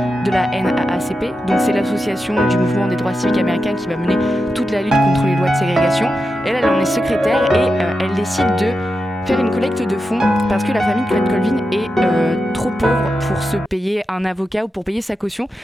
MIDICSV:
0, 0, Header, 1, 2, 480
1, 0, Start_track
1, 0, Tempo, 869565
1, 1312, Time_signature, 3, 2, 24, 8
1, 1312, Tempo, 846262
1, 3232, Tempo, 879765
1, 4672, Tempo, 904977
1, 6112, Tempo, 862069
1, 7527, End_track
2, 0, Start_track
2, 0, Title_t, "Grand piano"
2, 0, Program_c, 0, 0
2, 0, Control_c, 0, 64, 127
2, 0, Note_on_c, 0, 47, 43
2, 0, Note_on_c, 0, 75, 50
2, 0, Note_on_c, 0, 80, 69
2, 177, Note_on_c, 0, 78, 64
2, 198, Note_off_c, 0, 80, 0
2, 354, Note_on_c, 0, 61, 31
2, 356, Note_on_c, 0, 59, 33
2, 357, Note_on_c, 0, 63, 35
2, 577, Note_off_c, 0, 75, 0
2, 741, Note_off_c, 0, 61, 0
2, 742, Note_off_c, 0, 59, 0
2, 743, Note_off_c, 0, 63, 0
2, 809, Note_off_c, 0, 78, 0
2, 827, Note_on_c, 0, 78, 60
2, 832, Note_on_c, 0, 59, 34
2, 836, Note_on_c, 0, 61, 32
2, 836, Note_on_c, 0, 63, 38
2, 1213, Note_off_c, 0, 59, 0
2, 1215, Note_off_c, 0, 63, 0
2, 1216, Note_off_c, 0, 61, 0
2, 1284, Note_off_c, 0, 78, 0
2, 1290, Note_off_c, 0, 47, 0
2, 1307, Note_on_c, 0, 71, 59
2, 1314, Note_on_c, 0, 47, 50
2, 1315, Note_on_c, 0, 63, 42
2, 1319, Control_c, 0, 64, 0
2, 1432, Control_c, 0, 64, 127
2, 1791, Note_off_c, 0, 63, 0
2, 1797, Note_on_c, 0, 56, 37
2, 1797, Note_on_c, 0, 59, 33
2, 1800, Note_on_c, 0, 63, 41
2, 2180, Note_off_c, 0, 59, 0
2, 2181, Note_off_c, 0, 56, 0
2, 2182, Note_off_c, 0, 63, 0
2, 2273, Note_on_c, 0, 56, 37
2, 2278, Note_on_c, 0, 59, 34
2, 2278, Note_on_c, 0, 63, 44
2, 2488, Note_off_c, 0, 71, 0
2, 2654, Note_off_c, 0, 56, 0
2, 2657, Note_off_c, 0, 59, 0
2, 2657, Note_off_c, 0, 63, 0
2, 2728, Note_off_c, 0, 47, 0
2, 2750, Note_on_c, 0, 49, 56
2, 2751, Note_on_c, 0, 80, 89
2, 2754, Note_on_c, 0, 76, 58
2, 2756, Control_c, 0, 64, 0
2, 2866, Control_c, 0, 64, 127
2, 3067, Note_on_c, 0, 78, 71
2, 3079, Note_off_c, 0, 80, 0
2, 3224, Note_off_c, 0, 76, 0
2, 3232, Note_on_c, 0, 61, 39
2, 3233, Note_on_c, 0, 76, 77
2, 3236, Note_off_c, 0, 78, 0
2, 3237, Note_on_c, 0, 64, 47
2, 3612, Note_off_c, 0, 61, 0
2, 3615, Note_off_c, 0, 64, 0
2, 3704, Note_on_c, 0, 73, 65
2, 3707, Note_on_c, 0, 61, 41
2, 3709, Note_on_c, 0, 64, 45
2, 3710, Note_on_c, 0, 63, 35
2, 3722, Note_off_c, 0, 76, 0
2, 3975, Note_on_c, 0, 75, 49
2, 3995, Note_off_c, 0, 73, 0
2, 4029, Note_on_c, 0, 73, 53
2, 4031, Note_off_c, 0, 75, 0
2, 4083, Note_off_c, 0, 73, 0
2, 4089, Note_on_c, 0, 71, 54
2, 4092, Note_off_c, 0, 61, 0
2, 4093, Note_off_c, 0, 63, 0
2, 4093, Note_off_c, 0, 64, 0
2, 4125, Note_on_c, 0, 73, 54
2, 4138, Note_off_c, 0, 71, 0
2, 4166, Note_off_c, 0, 49, 0
2, 4182, Note_off_c, 0, 73, 0
2, 4182, Note_on_c, 0, 42, 51
2, 4182, Note_on_c, 0, 75, 71
2, 4188, Note_on_c, 0, 66, 52
2, 4195, Control_c, 0, 64, 0
2, 4302, Control_c, 0, 64, 127
2, 4651, Note_off_c, 0, 66, 0
2, 4653, Note_off_c, 0, 42, 0
2, 4661, Note_on_c, 0, 42, 46
2, 4662, Note_on_c, 0, 78, 58
2, 4671, Note_on_c, 0, 70, 42
2, 4680, Control_c, 0, 64, 0
2, 4684, Note_off_c, 0, 75, 0
2, 4788, Control_c, 0, 64, 127
2, 5148, Note_on_c, 0, 54, 33
2, 5148, Note_on_c, 0, 58, 29
2, 5151, Note_on_c, 0, 61, 36
2, 5373, Note_off_c, 0, 78, 0
2, 5377, Note_off_c, 0, 70, 0
2, 5540, Note_off_c, 0, 54, 0
2, 5540, Note_off_c, 0, 58, 0
2, 5541, Note_off_c, 0, 61, 0
2, 5614, Note_off_c, 0, 42, 0
2, 5627, Note_on_c, 0, 80, 74
2, 5635, Note_on_c, 0, 44, 48
2, 5637, Note_on_c, 0, 71, 53
2, 5647, Control_c, 0, 64, 0
2, 5752, Control_c, 0, 64, 127
2, 5928, Note_off_c, 0, 80, 0
2, 5944, Note_on_c, 0, 78, 69
2, 6105, Note_on_c, 0, 54, 35
2, 6105, Note_on_c, 0, 56, 31
2, 6108, Note_on_c, 0, 59, 39
2, 6330, Note_off_c, 0, 71, 0
2, 6495, Note_off_c, 0, 54, 0
2, 6495, Note_off_c, 0, 56, 0
2, 6496, Note_off_c, 0, 59, 0
2, 6578, Note_off_c, 0, 78, 0
2, 6586, Note_on_c, 0, 54, 37
2, 6586, Note_on_c, 0, 78, 68
2, 6589, Note_on_c, 0, 59, 42
2, 6590, Note_on_c, 0, 56, 34
2, 6974, Note_off_c, 0, 54, 0
2, 6976, Note_off_c, 0, 59, 0
2, 6977, Note_off_c, 0, 56, 0
2, 7052, Note_off_c, 0, 44, 0
2, 7068, Note_on_c, 0, 37, 51
2, 7068, Note_on_c, 0, 71, 65
2, 7074, Note_on_c, 0, 64, 45
2, 7082, Control_c, 0, 64, 0
2, 7086, Note_off_c, 0, 78, 0
2, 7170, Control_c, 0, 64, 127
2, 7527, Note_off_c, 0, 37, 0
2, 7527, Note_off_c, 0, 64, 0
2, 7527, Note_off_c, 0, 71, 0
2, 7527, End_track
0, 0, End_of_file